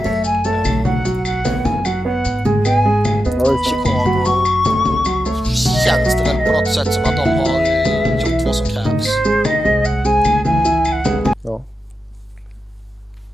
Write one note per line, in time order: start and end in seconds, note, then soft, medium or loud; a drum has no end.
0.00 0.23 E5 medium
0.05 0.61 F#2 medium
0.05 0.38 A3 medium
0.05 0.38 A4 medium
0.05 0.38 C#5 medium
0.05 high conga soft
0.05 maracas soft
0.24 0.46 G#5 loud
0.24 high conga soft
0.24 maracas medium
0.44 0.78 A3 medium
0.44 0.78 A4 medium
0.44 0.78 C#5 medium
0.44 0.85 A5 loud
0.44 high conga soft
0.44 maracas medium
0.65 1.59 B1 medium
0.65 high conga medium
0.65 claves medium
0.65 maracas medium
0.85 1.01 F#3 medium
0.85 1.01 F#4 medium
0.85 1.02 F#5 medium
0.85 1.22 F#5 medium
0.85 high conga medium
0.85 maracas soft
1.05 1.38 F#3 medium
1.05 1.38 F#4 medium
1.05 1.38 F#5 medium
1.05 high conga soft
1.05 maracas medium
1.25 1.67 F#5 medium
1.25 high conga soft
1.25 claves medium
1.25 maracas medium
1.45 1.78 B3 medium
1.45 1.78 B4 medium
1.45 1.78 C#5 medium
1.45 high conga medium
1.45 maracas medium
1.65 2.21 F#2 medium
1.65 1.87 G#5 medium
1.65 high conga medium
1.65 maracas soft
1.85 2.01 F#3 medium
1.85 2.02 F#4 medium
1.85 2.05 F#5 medium
1.85 2.02 F#5 medium
1.85 high conga soft
1.85 claves medium
1.85 maracas medium
2.05 2.38 B3 medium
2.05 2.38 B4 medium
2.05 2.38 C#5 medium
2.05 2.42 F#5 medium
2.05 high conga soft
2.25 3.19 G#2 medium
2.25 high conga soft
2.25 maracas medium
2.45 2.62 G#3 medium
2.45 2.62 G#4 medium
2.45 2.62 G#5 medium
2.45 high conga medium
2.45 maracas soft
2.65 2.82 B3 medium
2.65 2.82 B4 medium
2.65 2.82 D#5 medium
2.65 3.21 G#5 loud
2.65 high conga soft
2.65 claves medium
2.65 maracas medium
2.85 3.18 G#3 medium
2.85 3.18 G#4 medium
2.85 3.18 G#5 medium
2.85 high conga soft
3.05 high conga medium
3.05 claves medium
3.05 maracas medium
3.25 3.81 D#2 medium
3.25 3.58 B3 medium
3.25 3.58 B4 medium
3.25 3.58 D#5 medium
3.25 high conga soft
3.25 maracas soft
3.45 3.83 B5 loud
3.45 high conga soft
3.45 maracas medium
3.65 3.98 B3 medium
3.65 3.98 B4 medium
3.65 3.98 D#5 medium
3.65 high conga soft
3.85 4.79 F#2 medium
3.85 4.27 B5 medium
3.85 high conga medium
3.85 claves medium
3.85 maracas medium
4.05 4.22 F#3 medium
4.05 4.22 F#4 medium
4.05 4.22 F#5 medium
4.05 high conga medium
4.05 maracas soft
4.25 4.58 F#3 medium
4.25 4.58 F#4 medium
4.25 4.58 F#5 medium
4.25 5.45 C#6 loud
4.25 high conga soft
4.25 maracas medium
4.45 high conga soft
4.45 claves medium
4.45 maracas medium
4.65 4.98 A3 medium
4.65 4.98 A4 medium
4.65 4.99 C#5 medium
4.65 high conga medium
4.65 maracas medium
4.85 5.41 C#2 medium
4.85 high conga medium
4.85 maracas soft
5.05 5.22 F#3 medium
5.05 5.22 F#4 medium
5.05 5.22 F#5 medium
5.05 high conga soft
5.05 claves medium
5.05 maracas medium
5.25 5.58 A3 medium
5.25 5.58 A4 medium
5.25 5.59 C#5 medium
5.25 high conga soft
5.25 maracas medium
5.45 6.39 B1 medium
5.45 high conga soft
5.45 maracas medium
5.65 5.82 F#3 medium
5.65 5.82 F#4 medium
5.65 5.82 F#5 medium
5.65 high conga medium
5.65 maracas soft
5.73 6.14 D#5 medium
5.85 6.02 A3 medium
5.85 6.02 A4 medium
5.85 6.02 B4 medium
5.85 high conga soft
5.85 claves medium
5.85 maracas medium
6.05 6.38 F#3 medium
6.05 6.38 F#4 medium
6.05 6.38 F#5 medium
6.05 high conga soft
6.05 maracas medium
6.12 6.40 E5 medium
6.25 high conga medium
6.25 claves medium
6.25 maracas medium
6.39 6.65 D#5 medium
6.45 7.01 F#2 medium
6.45 6.78 A3 medium
6.45 6.78 A4 medium
6.45 6.78 B4 medium
6.45 high conga soft
6.45 maracas soft
6.65 6.71 F#5 medium
6.65 high conga soft
6.65 maracas medium
6.85 7.18 A3 medium
6.85 7.18 A4 medium
6.85 7.18 B4 medium
6.85 7.48 F#5 loud
6.85 high conga soft
6.85 maracas medium
7.05 7.99 E2 medium
7.05 high conga medium
7.05 claves medium
7.05 maracas medium
7.25 7.42 E3 medium
7.25 7.42 E4 medium
7.25 7.42 E5 medium
7.25 high conga medium
7.25 maracas soft
7.45 7.78 E3 medium
7.45 7.78 E4 medium
7.45 7.78 E5 medium
7.45 8.66 E5 medium
7.45 high conga soft
7.45 maracas medium
7.65 high conga soft
7.65 claves medium
7.65 maracas medium
7.85 8.18 G#3 medium
7.85 8.18 G#4 medium
7.85 8.18 B4 medium
7.85 high conga medium
7.85 maracas medium
8.05 8.61 B1 medium
8.05 high conga medium
8.05 maracas soft
8.25 8.42 E3 medium
8.25 8.42 E4 medium
8.25 8.42 E5 medium
8.25 high conga soft
8.25 claves medium
8.25 maracas medium
8.45 8.78 G#3 medium
8.45 8.78 G#4 medium
8.45 8.78 B4 medium
8.45 high conga soft
8.65 9.59 G#1 medium
8.65 high conga soft
8.65 maracas medium
8.85 9.02 D#3 medium
8.85 9.02 D#4 medium
8.85 9.02 D#5 medium
8.85 high conga medium
8.85 maracas soft
9.05 9.47 C5 medium
9.05 high conga soft
9.05 claves medium
9.05 maracas medium
9.25 9.41 G#3 medium
9.25 9.42 G#4 medium
9.25 9.42 C5 medium
9.25 high conga soft
9.25 maracas medium
9.45 9.61 D#3 medium
9.45 9.62 D#4 medium
9.45 9.87 D#5 medium
9.45 9.62 D#5 medium
9.45 high conga medium
9.45 claves medium
9.45 maracas medium
9.65 10.21 C2 medium
9.65 9.98 G#3 medium
9.65 9.98 G#4 medium
9.65 9.98 C5 medium
9.65 high conga soft
9.65 maracas soft
9.85 10.07 F#5 loud
9.85 high conga soft
9.85 maracas medium
10.05 10.38 G#3 medium
10.05 10.38 G#4 medium
10.05 10.38 C5 medium
10.05 10.45 G#5 loud
10.05 high conga soft
10.05 maracas medium
10.25 11.19 C#2 medium
10.25 high conga medium
10.25 claves medium
10.25 maracas medium
10.45 10.61 E3 medium
10.45 10.61 E4 medium
10.45 10.62 E5 medium
10.45 10.94 G#5 loud
10.45 high conga medium
10.45 maracas soft
10.65 10.98 E3 medium
10.65 10.98 E4 medium
10.65 10.98 E5 medium
10.65 high conga soft
10.65 maracas medium
10.85 high conga soft
10.85 claves medium
10.85 maracas medium
10.92 11.19 F#5 medium
11.05 11.21 G#3 medium
11.05 11.21 G#4 medium
11.05 11.22 B4 medium
11.05 high conga loud
11.05 maracas medium
11.25 11.33 G#1 medium
11.25 11.33 G#3 medium
11.25 11.33 G#4 medium
11.25 11.33 B4 medium
11.25 11.33 G#5 loud
11.25 high conga loud
11.25 maracas soft